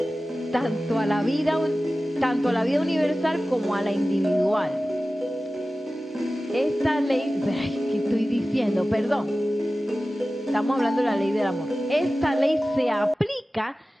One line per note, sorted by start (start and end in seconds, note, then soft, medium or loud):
0.00 0.28 B3 medium
0.00 0.61 E4 medium
0.00 0.61 G#4 medium
0.00 0.61 B4 medium
0.29 0.60 B3 medium
0.61 1.84 E3 medium
0.61 1.19 B4 medium
0.91 2.14 C#4 medium
1.22 1.83 E4 medium
1.52 2.44 G#4 medium
1.84 2.45 E4 medium
2.16 2.45 C#4 medium
2.44 3.67 F#3 medium
2.44 2.76 A4 medium
2.73 3.95 C#4 medium
2.73 3.06 C#5 medium
3.03 3.63 F#4 medium
3.03 3.67 B4 medium
3.34 4.27 A4 medium
3.63 4.26 F#4 medium
3.63 4.28 C#5 medium
3.96 4.27 C#4 medium
4.24 5.53 B3 medium
4.24 5.48 D#5 medium
4.58 5.85 D#4 medium
4.89 5.53 F#4 medium
5.21 6.18 B4 medium
5.54 6.18 F#4 medium
5.87 6.18 D#4 medium
6.15 6.82 B3 medium
6.15 7.05 E4 medium
6.50 7.74 G#4 medium
6.80 7.06 C#4 medium
6.80 7.42 C#5 medium
7.06 7.13 E4 medium
7.11 7.44 C#4 medium
7.11 8.06 E5 medium
7.42 8.07 B3 medium
7.42 8.06 C#5 medium
7.76 8.06 G#4 medium
8.05 8.66 G#3 medium
8.05 9.28 C#4 medium
8.38 9.58 E4 medium
8.67 9.54 G#3 medium
8.67 9.27 G#4 medium
8.97 9.88 C#5 medium
9.28 9.88 G#4 medium
9.60 9.89 E4 medium
9.88 10.50 B3 medium
9.88 11.10 A4 medium
10.20 11.38 B4 medium
10.47 10.61 C#4 medium
10.47 11.07 C#5 medium
10.78 11.10 C#4 medium
10.78 11.71 A5 medium
11.08 11.73 A3 medium
11.08 11.70 C#5 medium
11.39 11.69 B4 medium
11.70 12.02 B3 medium
11.70 12.95 B4 medium
12.01 12.60 C#4 medium
12.01 13.14 C#5 medium
12.32 12.93 D#5 medium
12.62 13.14 B5 medium
12.94 13.14 D#5 medium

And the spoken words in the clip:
tanto a la vida tanto a la vida universal como a la individual esta ley, ¿qué estoy diciendo? Perdón. Estamos hablando de la ley del amor. Esta ley se aplica